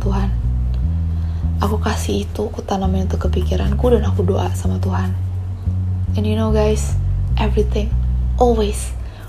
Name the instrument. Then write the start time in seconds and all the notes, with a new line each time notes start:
fingered electric bass
0.03 A#1
0.43 B1
0.83 E2
1.43 E2
2.84 E2
3.24 D#2
3.64 C#2
4.05 F#2
4.65 F#2
5.66 F#2
6.08 F#2
6.49 C#2
6.90 F#1
7.31 B1
7.92 B1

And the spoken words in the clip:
Tuhan. Aku kasih itu aku tanamin itu ke pikiranku dan aku doa sama Tuhan. And you know guys everything always